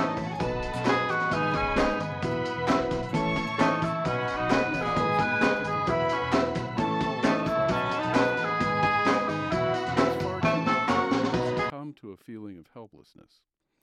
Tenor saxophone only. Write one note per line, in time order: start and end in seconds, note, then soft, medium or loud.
0.00 0.17 D#4 medium
0.89 1.12 G#4 loud
1.10 1.36 F#4 loud
1.34 1.57 D#4 loud
1.55 1.79 C#4 medium
1.78 2.03 D#4 medium
2.01 3.15 B3 medium
3.61 3.85 D#4 medium
3.84 4.08 E4 medium
4.07 4.38 C#4 medium
4.37 4.53 D#4 medium
4.51 4.83 B4 loud
4.81 5.22 G#4 loud
5.20 5.65 B4 loud
5.67 5.91 G#4 medium
5.90 6.15 E4 medium
6.13 6.35 C#4 medium
7.26 7.49 D#4 medium
7.48 7.72 E4 loud
7.71 8.00 C#4 medium
7.99 8.15 D#4 loud
8.14 8.46 B4 loud
8.44 8.82 G#4 loud
8.83 9.30 G#4 loud
9.29 9.53 D#4 loud
9.51 9.76 E4 medium
9.74 9.97 B3 medium
10.45 10.54 A3 medium
10.67 10.90 A4 loud
10.89 11.11 F#4 medium
11.59 11.70 G#4 medium